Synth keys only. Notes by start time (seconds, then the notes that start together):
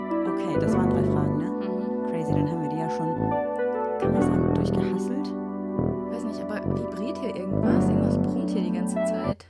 Already playing: G3 B3 D4
0.11 E4
0.27 G4
0.54 B4
0.67 A3 A#3
0.71 D4 F#4
0.75 B3
3.31 D5
3.59 B4
3.74 A4
4.02 G4
4.15 G3 B3
4.19 D4 F#4
7.63 A3 B3
7.67 D4 F4
7.76 F#3
8.96 E5
9.24 D5